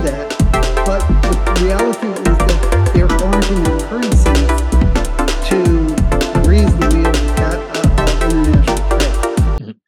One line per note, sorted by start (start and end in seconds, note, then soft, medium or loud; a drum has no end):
0.00 1.85 A4 medium
0.00 1.85 E5 medium
0.00 1.09 B5 medium
0.07 closed hi-hat medium
0.30 snare medium
0.40 0.51 E1 loud
0.40 kick loud
0.40 closed hi-hat loud
0.53 1.02 E1 medium
0.53 0.73 G4 medium
0.53 0.73 A4 medium
0.53 0.73 C5 medium
0.53 0.73 E5 loud
0.53 closed hi-hat medium
0.63 snare loud
0.77 0.88 G4 medium
0.77 0.88 A4 medium
0.77 0.88 C5 medium
0.77 0.88 E5 medium
0.77 closed hi-hat medium
0.86 closed hi-hat loud
1.00 1.07 E2 medium
1.00 closed hi-hat medium
1.09 1.76 G1 loud
1.09 3.71 G4 medium
1.23 1.30 F4 medium
1.23 1.30 G4 medium
1.23 1.30 A#4 medium
1.23 1.30 D5 medium
1.23 snare medium
1.28 3.71 D5 medium
1.33 snare soft
1.33 closed hi-hat loud
1.47 1.53 F4 medium
1.47 1.53 G4 medium
1.47 1.53 A#4 medium
1.47 1.53 D5 medium
1.47 closed hi-hat medium
1.54 3.71 A5 medium
1.54 snare loud
1.70 closed hi-hat soft
1.79 1.95 F4 medium
1.79 1.95 G4 medium
1.79 1.95 A#4 medium
1.79 1.95 D5 medium
1.79 closed hi-hat loud
1.93 closed hi-hat medium
2.02 cross-stick medium
2.16 cross-stick medium
2.16 closed hi-hat soft
2.25 2.37 G1 medium
2.25 2.38 F4 medium
2.25 2.38 G4 medium
2.25 2.38 A#4 medium
2.25 2.38 E5 loud
2.25 closed hi-hat loud
2.40 2.65 G1 medium
2.40 2.46 F4 medium
2.40 2.46 G4 medium
2.40 2.46 A#4 medium
2.40 2.46 D5 medium
2.40 cross-stick medium
2.40 closed hi-hat medium
2.49 cross-stick medium
2.49 snare loud
2.63 2.74 F1 loud
2.63 cross-stick medium
2.63 closed hi-hat medium
2.72 2.88 G2 loud
2.72 2.88 F4 medium
2.72 2.88 G4 medium
2.72 2.88 A#4 medium
2.72 2.88 D5 medium
2.72 cross-stick loud
2.72 closed hi-hat loud
2.86 2.93 G1 medium
2.86 cross-stick medium
2.86 closed hi-hat medium
2.95 3.62 E1 loud
2.95 5.40 E4 medium
2.95 kick loud
3.09 3.16 D4 medium
3.09 3.16 E4 medium
3.09 3.16 G4 medium
3.09 3.16 B4 loud
3.09 snare medium
3.13 9.19 E5 medium
3.19 snare soft
3.19 closed hi-hat loud
3.33 3.39 D4 medium
3.33 3.39 E4 medium
3.33 3.39 G4 medium
3.33 3.39 B4 medium
3.33 5.51 B4 medium
3.33 closed hi-hat medium
3.42 snare loud
3.56 closed hi-hat soft
3.65 3.81 D4 medium
3.65 3.81 E4 medium
3.65 3.81 G4 medium
3.65 3.81 B4 medium
3.65 kick medium
3.65 closed hi-hat loud
3.79 closed hi-hat medium
4.03 snare medium
4.12 4.23 B1 loud
4.12 kick loud
4.12 closed hi-hat loud
4.26 4.67 B1 medium
4.26 4.46 D4 loud
4.26 4.46 E4 medium
4.26 4.46 G4 medium
4.26 4.46 B4 loud
4.26 closed hi-hat medium
4.35 snare loud
4.49 4.60 D4 medium
4.49 4.60 E4 medium
4.49 4.60 G4 medium
4.49 4.60 B4 loud
4.49 closed hi-hat medium
4.58 closed hi-hat loud
4.72 4.79 B1 medium
4.72 closed hi-hat medium
4.81 5.48 D1 loud
4.81 7.43 D4 medium
4.81 kick loud
4.95 5.02 C4 medium
4.95 5.02 D4 medium
4.95 5.02 F4 medium
4.95 5.02 A4 medium
4.95 snare medium
5.05 closed hi-hat loud
5.15 5.25 C4 medium
5.15 5.25 D4 medium
5.15 5.25 F4 medium
5.15 9.29 A4 medium
5.15 5.25 A4 medium
5.15 closed hi-hat medium
5.28 snare loud
5.42 closed hi-hat soft
5.51 5.67 C4 medium
5.51 5.67 D4 medium
5.51 5.67 F4 medium
5.51 5.67 A4 medium
5.51 closed hi-hat loud
5.65 kick loud
5.65 closed hi-hat medium
5.89 closed hi-hat soft
5.98 6.09 D1 loud
5.98 kick loud
5.98 closed hi-hat loud
6.12 6.19 D1 medium
6.12 6.32 C4 loud
6.12 6.32 D4 medium
6.12 6.32 F4 medium
6.12 6.32 A4 loud
6.12 closed hi-hat medium
6.21 snare loud
6.35 6.42 D1 loud
6.35 6.46 C4 medium
6.35 6.46 D4 medium
6.35 6.46 F4 medium
6.35 6.46 A4 medium
6.35 closed hi-hat soft
6.44 6.63 D2 medium
6.44 closed hi-hat loud
6.58 closed hi-hat medium
6.67 7.34 A1 loud
6.67 kick loud
6.81 6.88 G4 medium
6.81 6.88 A4 medium
6.81 6.88 C5 medium
6.81 6.88 E5 medium
6.81 snare medium
6.91 snare soft
6.91 closed hi-hat loud
7.05 7.11 G4 medium
7.05 7.11 A4 medium
7.05 7.11 C5 medium
7.05 7.11 E5 loud
7.05 closed hi-hat medium
7.14 snare loud
7.19 8.54 B5 medium
7.28 closed hi-hat soft
7.37 7.53 G4 medium
7.37 7.53 A4 medium
7.37 7.53 C5 medium
7.37 7.53 E5 medium
7.37 kick medium
7.37 closed hi-hat loud
7.51 closed hi-hat medium
7.75 snare medium
7.84 7.95 E1 loud
7.84 kick loud
7.84 closed hi-hat loud
7.98 8.46 E1 medium
7.98 8.18 G4 loud
7.98 8.18 A4 medium
7.98 8.18 C5 medium
7.98 8.18 E5 loud
7.98 closed hi-hat medium
8.07 snare loud
8.21 8.32 G4 medium
8.21 8.32 A4 medium
8.21 8.32 C5 medium
8.21 8.32 E5 medium
8.21 closed hi-hat medium
8.30 closed hi-hat loud
8.44 8.52 E2 medium
8.44 closed hi-hat medium
8.54 9.20 G1 loud
8.54 9.58 G4 medium
8.54 kick loud
8.67 8.74 F4 medium
8.67 8.74 G4 medium
8.67 8.74 A#4 medium
8.67 8.74 D5 medium
8.67 9.58 D5 medium
8.67 snare medium
8.77 closed hi-hat loud
8.91 8.97 F4 medium
8.91 8.97 G4 medium
8.91 8.97 A#4 medium
8.91 8.97 D5 medium
8.91 closed hi-hat medium
9.00 9.58 A5 medium
9.00 snare loud
9.14 closed hi-hat soft
9.23 9.39 F4 medium
9.23 9.39 G4 medium
9.23 9.39 A#4 medium
9.23 9.39 D5 medium
9.23 closed hi-hat loud
9.37 kick loud
9.37 closed hi-hat medium